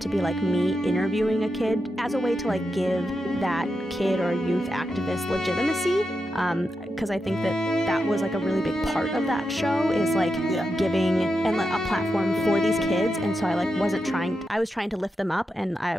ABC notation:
X:1
M:6/8
L:1/8
Q:3/8=51
K:F#m
V:1 name="Cello"
D4 z D | C3 B,3 | F4 z2 | [K:Alyd] E2 C D2 C |
E2 D E2 F | E3 D2 ^B, |]
V:2 name="Grand piano"
F,, [G,B,D] [G,B,D] [G,B,D] [G,B,D] [G,B,D] | ^E,, [G,B,C] [G,B,C] [G,B,C] [G,B,C] [G,B,C] | F,, [A,C] [A,C] [A,C] [A,C] [A,C] | [K:Alyd] A,, [A,C] [A,C] [A,C] [A,C] [A,C] |
G,, [E,B,E] [E,B,E] F,, [F,A,C] [F,A,C] | G,, [E,G,C] [E,G,C] G,, [G,^B,] [G,B,] |]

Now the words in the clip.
to be like me interviewing a kid as a way to like give that kid or youth activist legitimacy um because i think that that was like a really big part of that show is like yeah. giving and like, a platform for these kids. And so i like wasn't trying i was trying to lift them up and i